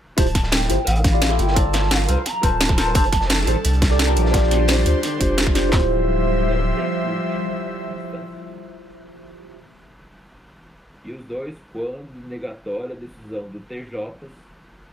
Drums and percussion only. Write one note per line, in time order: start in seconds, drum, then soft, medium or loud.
0.18 kick loud
0.18 closed hi-hat loud
0.18 closed hi-hat medium
0.35 kick medium
0.35 snare medium
0.35 closed hi-hat medium
0.43 snare soft
0.52 snare loud
0.52 closed hi-hat medium
0.62 snare medium
0.70 closed hi-hat medium
0.87 closed hi-hat loud
0.87 closed hi-hat medium
0.96 closed hi-hat soft
1.04 kick loud
1.04 snare soft
1.04 closed hi-hat medium
1.22 snare loud
1.22 closed hi-hat loud
1.22 closed hi-hat medium
1.31 snare soft
1.39 closed hi-hat medium
1.48 snare medium
1.56 kick loud
1.56 closed hi-hat medium
1.73 snare loud
1.73 snare medium
1.73 closed hi-hat medium
1.82 snare soft
1.91 snare loud
1.91 closed hi-hat medium
2.09 closed hi-hat medium
2.26 snare soft
2.26 closed hi-hat medium
2.26 closed hi-hat loud
2.43 kick medium
2.43 closed hi-hat medium
2.61 snare loud
2.61 closed hi-hat loud
2.61 closed hi-hat medium
2.69 kick loud
2.69 snare soft
2.78 snare soft
2.78 snare medium
2.78 closed hi-hat medium
2.95 kick loud
2.95 closed hi-hat loud
2.95 closed hi-hat medium
3.04 closed hi-hat soft
3.12 kick medium
3.12 snare medium
3.12 closed hi-hat medium
3.21 snare soft
3.30 snare loud
3.30 closed hi-hat medium
3.39 snare medium
3.47 closed hi-hat medium
3.64 closed hi-hat medium
3.64 closed hi-hat loud
3.73 closed hi-hat soft
3.82 kick loud
3.82 snare loud
3.82 snare soft
3.82 closed hi-hat medium
3.91 snare soft
3.99 snare loud
3.99 closed hi-hat medium
4.08 snare soft
4.16 closed hi-hat medium
4.25 snare soft
4.34 kick loud
4.34 snare loud
4.34 closed hi-hat medium
4.43 snare soft
4.51 snare medium
4.51 closed hi-hat medium
4.68 snare loud
4.68 closed hi-hat medium
4.86 closed hi-hat medium
5.03 snare soft
5.03 closed hi-hat medium
5.21 kick medium
5.21 closed hi-hat medium
5.38 snare loud
5.38 closed hi-hat medium
5.47 kick loud
5.47 snare soft
5.55 snare soft
5.55 snare medium
5.55 closed hi-hat medium
5.73 kick loud
5.73 snare loud
5.73 clap medium